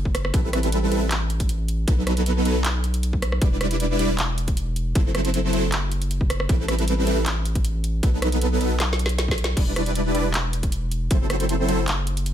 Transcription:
Already playing: F#1
0.05 kick
0.15 cross-stick, closed hi-hat
0.25 cross-stick
0.34 A1 G3 C4 E4 A4 B4, kick, closed hi-hat
0.53 cross-stick, closed hi-hat
0.63 closed hi-hat
0.72 closed hi-hat
0.91 G3 C4 E4 A4 B4, closed hi-hat
1.11 clap, closed hi-hat
1.30 closed hi-hat
1.40 kick, closed hi-hat
1.49 closed hi-hat
1.68 closed hi-hat
1.87 B1 F#3 B3 D#4 A4 B4, kick, closed hi-hat
2.07 cross-stick, closed hi-hat
2.17 closed hi-hat
2.26 closed hi-hat
2.45 F#3 B3 D#4 A4 B4, closed hi-hat
2.65 clap, closed hi-hat
2.84 closed hi-hat
2.94 closed hi-hat
3.03 closed hi-hat
3.13 kick
3.22 cross-stick, closed hi-hat
3.32 cross-stick
3.41 E1 G3 D4 E4 B4 D5, kick, closed hi-hat
3.61 cross-stick, closed hi-hat
3.71 closed hi-hat
3.80 closed hi-hat
3.99 G3 D4 E4 B4 D5, closed hi-hat
4.18 clap, closed hi-hat
4.38 closed hi-hat
4.48 kick, closed hi-hat
4.57 closed hi-hat
4.76 closed hi-hat
4.95 F#1 F#3 C4 E4 A4 C5, kick, closed hi-hat
5.15 cross-stick, closed hi-hat
5.25 closed hi-hat
5.34 closed hi-hat
5.53 F#3 C4 E4 A4 C5, closed hi-hat
5.72 clap, closed hi-hat
5.92 closed hi-hat
6.02 closed hi-hat
6.11 closed hi-hat
6.21 kick
6.30 cross-stick, closed hi-hat
6.40 cross-stick
6.49 A1 G3 C4 E4 A4 B4, kick, closed hi-hat
6.68 cross-stick, closed hi-hat
6.79 closed hi-hat
6.88 closed hi-hat
7.07 G3 C4 E4 A4 B4, closed hi-hat
7.26 clap, closed hi-hat
7.45 closed hi-hat
7.55 kick, closed hi-hat
7.65 closed hi-hat
7.84 closed hi-hat
8.03 B1 F#3 B3 D#4 A4 B4, kick, closed hi-hat
8.22 cross-stick, closed hi-hat
8.32 closed hi-hat
8.41 closed hi-hat
8.61 F#3 B3 D#4 A4 B4, closed hi-hat
8.80 snare, clap, closed hi-hat
8.93 snare
8.99 closed hi-hat
9.06 snare, closed hi-hat
9.18 snare, closed hi-hat
9.28 kick, snare
9.38 closed hi-hat
9.44 snare
9.57 E1 G3 D4 E4 B4 D5, kick, closed hi-hat, crash
9.76 cross-stick, closed hi-hat
9.86 closed hi-hat
9.95 closed hi-hat
10.14 G3 D4 E4 B4 D5, closed hi-hat
10.34 clap, closed hi-hat
10.53 closed hi-hat
10.63 kick, closed hi-hat
10.72 closed hi-hat
10.91 closed hi-hat
11.11 F#1 F#3 C4 E4 A4 C5, kick, closed hi-hat
11.30 cross-stick, closed hi-hat
11.40 closed hi-hat
11.49 closed hi-hat
11.68 F#3 C4 E4 A4 C5, closed hi-hat
11.88 clap, closed hi-hat
12.07 closed hi-hat
12.17 closed hi-hat
12.26 closed hi-hat

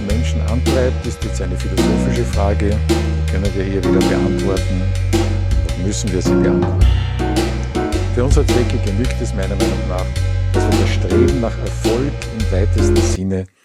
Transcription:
0.10 D#2, kick, ride
0.48 ride
0.66 snare, hi-hat pedal, ride
1.04 D#2, ride
1.22 B1, kick, ride
1.60 ride
1.77 F#3 B3 D#4, snare, hi-hat pedal, ride
2.16 ride
2.33 D#2, kick, ride
2.71 ride
2.89 snare, hi-hat pedal, ride
3.28 ride
3.45 A#1, kick, ride
3.83 D#3 F#3 C#4 F4, ride
4.01 snare, hi-hat pedal, ride
4.39 ride
4.57 F#1, kick, ride
4.95 ride
5.13 snare, hi-hat pedal, ride
5.51 kick, ride
5.69 A#1, kick, ride
6.07 ride
6.25 D#3 F#3 C#4 F4, hi-hat pedal, high tom
6.44 high tom
6.62 A#1, floor tom
6.81 B1, kick, crash
7.19 A3 D#4 F#4, ride
7.36 snare, hi-hat pedal, ride
7.75 B1 A3 D#4 F#4, ride
7.92 F#1, kick, snare, ride
8.31 kick, ride
8.48 snare, hi-hat pedal, ride
8.87 ride
9.04 B1, kick, ride
9.43 ride
9.60 snare, hi-hat pedal, ride
9.98 ride
10.16 F#1, kick, ride
10.54 A3 D#4 F#4, ride
10.72 snare, hi-hat pedal, ride
11.10 F2 G#3 D4 F4, ride
11.28 A#1, kick, ride
11.66 ride
11.84 snare, hi-hat pedal, ride
12.22 A#1, ride
12.40 F1, kick, ride
12.78 G#3 D4 F4, ride
12.96 snare, hi-hat pedal, ride

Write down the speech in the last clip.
Menschen antreibt, ist jetzt eine philosophische Frage, die können wir hier wieder beantworten, noch müssen wir sie beantworten. Für unsere Zwecke genügt es meiner Meinung nach, dass wir das Streben nach Erfolg im weitesten Sinne